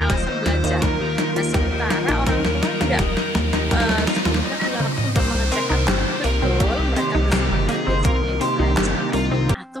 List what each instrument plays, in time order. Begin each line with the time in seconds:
Already playing: analog synth pad D#3 A#3 F4, riser
0.10 analog synth bass D#1, synth arpeggio sound G4, lead electric guitar C5, overdriven electric guitar D#5, kick, snare, closed hi-hat
0.28 overdriven electric guitar D#4
0.46 analog synth bass D#2, synth arpeggio sound A#3, snare, closed hi-hat
0.64 analog synth bass D#2, overdriven electric guitar D#4, synth arpeggio sound D#4, closed hi-hat
0.82 analog synth bass D#2, synth arpeggio sound A#3, overdriven electric guitar A#4, lead electric guitar A#4, kick, snare, closed hi-hat
1.00 analog synth bass D#2, overdriven electric guitar D#4
1.18 synth arpeggio sound D#4, overdriven electric guitar D#4, snare, closed hi-hat
1.36 analog synth bass D#2, synth arpeggio sound F4, closed hi-hat
1.54 analog synth bass D#2, overdriven electric guitar D#4, synth arpeggio sound G4, kick, snare, closed hi-hat
1.72 analog synth bass D#2, overdriven electric guitar D#4
1.90 synth arpeggio sound A#3, overdriven electric guitar D#4, snare, closed hi-hat
2.08 analog synth bass A#1, synth arpeggio sound D#4, overdriven electric guitar D#5, closed hi-hat
2.26 analog synth bass D#2, synth arpeggio sound A#3, overdriven electric guitar D#4, kick, snare, closed hi-hat
2.45 analog synth bass D#2, snare
2.63 synth arpeggio sound D#4, overdriven electric guitar D#4, snare, closed hi-hat
2.81 analog synth bass D#2, synth arpeggio sound F4, overdriven electric guitar A#4, snare, closed hi-hat
2.99 analog synth bass D#1, synth arpeggio sound G4, overdriven electric guitar D#5, kick, snare, closed hi-hat
3.17 overdriven electric guitar D#4, snare
3.35 analog synth bass D#2, synth arpeggio sound A#3, snare, closed hi-hat
3.53 analog synth bass D#2, synth arpeggio sound D#4, overdriven electric guitar D#4, snare, closed hi-hat
3.71 analog synth bass D#2, synth arpeggio sound A#3, overdriven electric guitar A#4, kick, snare, closed hi-hat, swell
3.80 snare
3.89 analog synth bass D#2, overdriven electric guitar D#4, snare
3.98 snare
4.07 synth arpeggio sound D#4, overdriven electric guitar D#4, lead electric guitar F4, snare, closed hi-hat
4.16 snare
4.25 analog synth bass D#2, synth arpeggio sound F4, snare, closed hi-hat
4.34 snare
4.44 overdriven electric guitar D#4
4.61 overdriven electric guitar D#4, snare
4.80 overdriven electric guitar D#4, mid tom
4.98 overdriven electric guitar D#5, mid tom
5.16 analog synth bass C2, analog synth pad C3 D#3 A#3 D#4, synth arpeggio sound A#3, overdriven electric guitar C4, lead electric guitar C5, kick, closed hi-hat, crash, downlifter
5.34 analog synth bass C2
5.52 synth arpeggio sound C4, lead electric guitar A#4, overdriven electric guitar C5, open hi-hat
5.70 analog synth bass C2, overdriven electric guitar C4, synth arpeggio sound D#4
5.88 analog synth bass G1, overdriven electric guitar C4, synth arpeggio sound G4, lead electric guitar C5, snare, clap, closed hi-hat
6.06 overdriven electric guitar G4
6.24 analog synth bass C2, synth arpeggio sound A#3, lead electric guitar A#4, open hi-hat
6.42 analog synth bass C2, synth arpeggio sound C4, overdriven electric guitar C4
6.60 analog synth bass C2, synth arpeggio sound A#3, lead electric guitar G4, overdriven electric guitar G4, kick, closed hi-hat
6.78 analog synth bass C2, overdriven electric guitar G4
6.96 synth arpeggio sound C4, overdriven electric guitar C5, open hi-hat
7.14 analog synth bass C2, synth arpeggio sound D#4
7.32 analog synth bass C2, overdriven electric guitar C4, lead electric guitar G4, synth arpeggio sound G4, snare, clap, closed hi-hat
7.51 analog synth bass G1, overdriven electric guitar G4
7.68 synth arpeggio sound A#3, overdriven electric guitar G4, lead electric guitar G#4, open hi-hat
7.87 analog synth bass G1, synth arpeggio sound C4, overdriven electric guitar C5
8.05 analog synth bass C2, synth arpeggio sound A#3, overdriven electric guitar C4, lead electric guitar A#4, kick, closed hi-hat
8.23 analog synth bass C2
8.41 synth arpeggio sound C4, lead electric guitar G4, overdriven electric guitar C5, open hi-hat
8.59 analog synth bass C2, overdriven electric guitar C4, synth arpeggio sound D#4
8.77 analog synth bass G1, overdriven electric guitar C4, synth arpeggio sound G4, snare, clap, closed hi-hat
8.95 overdriven electric guitar G4
9.13 analog synth bass C2, synth arpeggio sound A#3, lead electric guitar F4, open hi-hat
9.31 analog synth bass C2, synth arpeggio sound C4, overdriven electric guitar C4
9.49 analog synth bass C2, synth arpeggio sound A#3, lead electric guitar G4, overdriven electric guitar G4, kick, closed hi-hat